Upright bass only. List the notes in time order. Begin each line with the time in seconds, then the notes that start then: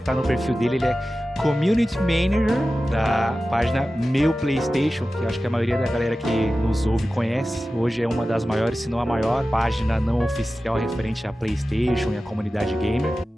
Already playing: F2
0.24 D2
0.79 G1
1.36 A#1
1.92 C2
2.49 C#2
3.05 F2
3.61 E2
4.00 muted upright bass stroke
4.18 D2
4.74 F#2
5.30 G2
5.86 D2
6.42 C2
6.99 G2
7.55 F2
7.94 muted upright bass stroke
8.11 E2
8.69 D2
9.24 C2
9.81 C#2
10.37 A#1
10.93 B1
11.49 C#2
12.05 F#2
12.61 D#2
13.18 F2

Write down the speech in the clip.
tá no perfil dele, ele é Community Manager da página Meu PlayStation, que acho que a maioria da galera que nos ouve conhece. Hoje é uma das maiores, se não a maior, página não oficial referente à PlayStation e à comunidade gamer.